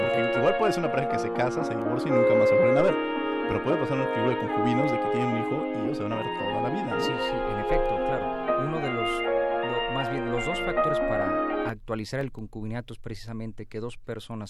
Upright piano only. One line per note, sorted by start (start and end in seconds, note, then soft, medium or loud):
0.00 1.31 A#2 medium
0.00 0.84 A#3 soft
0.00 0.09 F4 soft
0.00 0.24 A#4 medium
0.09 0.49 F4 medium
0.34 0.74 A#4 medium
0.59 1.00 F4 medium
0.84 1.25 A#3 medium
1.09 1.35 F3 medium
1.35 3.65 A#2 medium
1.60 2.01 C#4 medium
1.85 2.26 D#4 medium
2.10 2.52 G#4 medium
2.35 2.77 C#4 medium
2.62 3.04 G#4 soft
2.88 3.31 D#4 soft
3.16 3.58 C#4 soft
3.42 3.69 A#3 soft
3.69 6.08 G#2 soft
3.98 4.41 C4 soft
4.23 4.67 D#4 soft
4.52 4.94 G#4 soft
4.77 5.21 C5 soft
5.04 5.48 G#4 soft
5.32 5.75 D#4 soft
5.58 6.01 C4 soft
5.84 6.12 D#3 soft
6.12 8.43 F2 soft
6.38 6.80 C4 soft
6.65 7.07 F4 soft
6.91 7.33 G#4 soft
6.91 7.66 A#4 medium
7.17 7.59 C5 soft
7.44 7.86 G#4 soft
7.69 8.11 F4 soft
7.69 8.43 C5 medium
7.96 8.37 C4 soft
8.23 8.48 C3 soft
8.47 10.72 A#2 medium
8.47 9.21 D#5 medium
8.74 9.15 A#3 soft
9.00 9.41 F4 soft
9.25 9.66 A#4 soft
9.25 10.36 C#5 medium
9.51 9.92 F4 soft
9.76 10.16 A#4 soft
10.02 10.41 F4 soft
10.27 10.67 A#3 soft
10.52 10.76 F3 soft
10.76 11.69 A#2 medium
10.76 11.69 D#5 medium
11.01 11.42 C#4 soft
11.27 11.67 D#4 soft
11.53 11.69 G#4 soft